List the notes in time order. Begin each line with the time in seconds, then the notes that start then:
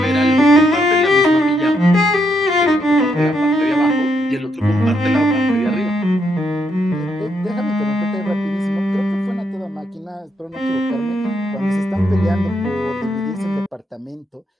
0.03 C4
0.38 D4
0.56 D#4
0.73 F4
1.06 G4
1.25 D#4
1.41 D4
1.60 D#4
1.77 F3
1.96 G#4
2.14 G4
2.49 F4
2.67 D#4
2.82 D4
3.01 B3
3.16 D#3
3.36 D4
3.53 D#4
3.72 D4
3.90 C4
4.61 G#2
4.80 A#3
4.96 C4
5.15 D4
5.31 C4
5.49 A#3
5.66 G#3
6.03 F#3
6.21 F3
6.37 D#3
6.72 F#3
6.92 D3
7.08 D#3
7.28 F3
7.47 G#3
8.25 G3
10.54 C4
10.90 A#3
11.24 G#3
11.60 G3
11.95 F#2
12.13 G3
12.49 A3
12.65 B3
13.02 A3
13.37 G3